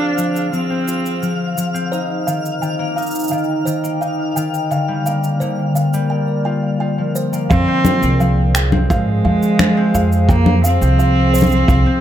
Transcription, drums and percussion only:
0.18 shaker
0.36 shaker
0.53 shaker
0.88 shaker
1.06 shaker
1.23 shaker
1.58 shaker
1.75 shaker
1.93 shaker
2.28 shaker
2.45 shaker
2.63 shaker
2.98 shaker
3.02 shaker
3.06 shaker
3.11 shaker
3.15 shaker
3.19 shaker
3.21 shaker
3.24 shaker
3.27 shaker
3.44 shaker
3.67 shaker
3.84 shaker
4.02 shaker
4.37 shaker
4.54 shaker
4.71 shaker
5.06 shaker
5.24 shaker
5.41 shaker
5.76 shaker
5.94 shaker
7.16 shaker
7.33 shaker
7.51 kick, shaker
7.85 low conga, shaker
8.03 shaker
8.21 shaker
8.55 finger snap, shaker
8.72 low conga
8.90 kick, shaker
9.43 shaker
9.59 finger snap, low conga, shaker
9.95 shaker
10.12 shaker
10.29 kick, shaker
10.46 low conga
10.64 shaker
10.82 shaker
11.00 shaker
11.35 shaker
11.37 shaker
11.40 low conga, shaker
11.43 shaker
11.46 shaker
11.49 shaker
11.52 shaker
11.68 kick, shaker

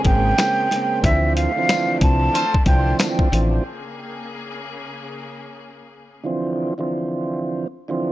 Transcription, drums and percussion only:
0.05 kick, closed hi-hat
0.38 snare, closed hi-hat, tambourine
0.71 snare, closed hi-hat
1.04 kick, closed hi-hat
1.37 closed hi-hat
1.69 snare, closed hi-hat, tambourine
2.01 kick, closed hi-hat
2.35 closed hi-hat
2.54 kick
2.66 kick, closed hi-hat
2.99 snare, closed hi-hat, tambourine
3.19 kick
3.33 closed hi-hat

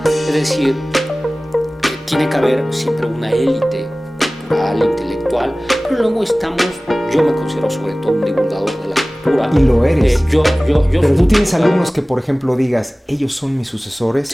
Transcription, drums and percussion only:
0.06 crash
0.65 cross-stick
0.95 snare, clap
1.84 snare, clap
3.02 cross-stick
4.21 snare, clap
5.40 cross-stick
5.70 snare, clap
6.59 snare, clap
8.67 snare
8.97 cross-stick, snare, clap
9.56 kick
10.01 kick
10.15 cross-stick
10.45 snare, clap
10.75 kick
11.20 kick
11.34 snare, clap

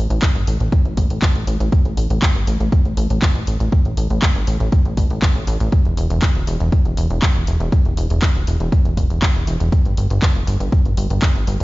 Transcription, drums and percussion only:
0.10 closed hi-hat
0.22 kick, clap, closed hi-hat
0.35 closed hi-hat
0.47 open hi-hat
0.60 closed hi-hat
0.72 kick, closed hi-hat
0.85 closed hi-hat
0.97 kick, open hi-hat
1.10 closed hi-hat
1.22 kick, clap, closed hi-hat
1.35 closed hi-hat
1.47 open hi-hat
1.60 closed hi-hat
1.72 kick, closed hi-hat
1.85 closed hi-hat
1.97 open hi-hat
2.10 closed hi-hat
2.22 kick, clap, closed hi-hat
2.35 closed hi-hat
2.47 open hi-hat
2.60 closed hi-hat
2.72 kick, closed hi-hat
2.85 closed hi-hat
2.97 open hi-hat
3.10 closed hi-hat
3.22 kick, clap, closed hi-hat
3.35 closed hi-hat
3.47 open hi-hat
3.60 closed hi-hat
3.72 kick, closed hi-hat
3.85 closed hi-hat
3.97 open hi-hat
4.10 closed hi-hat
4.22 kick, clap, closed hi-hat
4.35 closed hi-hat
4.47 open hi-hat
4.60 closed hi-hat
4.72 kick, closed hi-hat
4.85 closed hi-hat
4.97 kick, open hi-hat
5.10 closed hi-hat
5.22 kick, clap, closed hi-hat
5.35 closed hi-hat
5.47 open hi-hat
5.60 closed hi-hat
5.72 kick, closed hi-hat
5.85 closed hi-hat
5.97 open hi-hat
6.10 closed hi-hat
6.22 kick, clap, closed hi-hat
6.35 closed hi-hat
6.47 open hi-hat
6.60 closed hi-hat
6.72 kick, closed hi-hat
6.85 closed hi-hat
6.97 open hi-hat
7.10 closed hi-hat
7.22 kick, clap, closed hi-hat
7.35 closed hi-hat
7.47 open hi-hat
7.60 closed hi-hat
7.72 kick, closed hi-hat
7.85 closed hi-hat
7.97 open hi-hat
8.10 closed hi-hat
8.22 kick, clap, closed hi-hat
8.35 closed hi-hat
8.47 open hi-hat
8.60 closed hi-hat
8.72 kick, closed hi-hat
8.85 closed hi-hat
8.97 kick, open hi-hat
9.10 closed hi-hat
9.22 kick, clap, closed hi-hat
9.35 closed hi-hat
9.47 open hi-hat
9.60 closed hi-hat
9.72 kick, closed hi-hat
9.85 closed hi-hat
9.97 open hi-hat
10.10 closed hi-hat
10.22 kick, clap, closed hi-hat
10.35 closed hi-hat
10.47 open hi-hat
10.60 closed hi-hat
10.72 kick, closed hi-hat
10.85 closed hi-hat
10.97 open hi-hat
11.10 closed hi-hat
11.22 kick, clap, closed hi-hat
11.35 closed hi-hat
11.47 open hi-hat

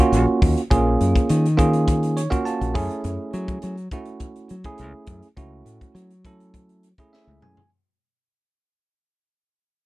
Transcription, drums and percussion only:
0.13 closed hi-hat
0.42 kick, open hi-hat
0.58 closed hi-hat
0.71 kick, closed hi-hat
1.01 closed hi-hat
1.16 kick, closed hi-hat
1.29 closed hi-hat
1.46 closed hi-hat
1.59 kick, closed hi-hat
1.73 closed hi-hat
1.88 kick, closed hi-hat
2.03 closed hi-hat
2.17 closed hi-hat
2.32 kick, closed hi-hat
2.46 closed hi-hat
2.61 closed hi-hat
2.75 kick, open hi-hat
2.91 closed hi-hat
3.04 closed hi-hat
3.33 closed hi-hat
3.48 kick, closed hi-hat
3.62 closed hi-hat
3.77 closed hi-hat
3.91 kick, closed hi-hat
4.06 closed hi-hat
4.20 kick, closed hi-hat
4.36 closed hi-hat
4.49 closed hi-hat
4.64 kick, closed hi-hat
4.78 closed hi-hat
5.07 kick, closed hi-hat
5.23 closed hi-hat
5.37 kick, closed hi-hat
5.66 closed hi-hat
5.81 kick, closed hi-hat
5.96 closed hi-hat
6.10 closed hi-hat
6.25 kick, closed hi-hat
6.40 closed hi-hat
6.54 kick, closed hi-hat
6.69 closed hi-hat
6.83 closed hi-hat
6.98 kick, closed hi-hat
7.13 snare
7.28 high tom
7.42 mid tom
7.57 floor tom

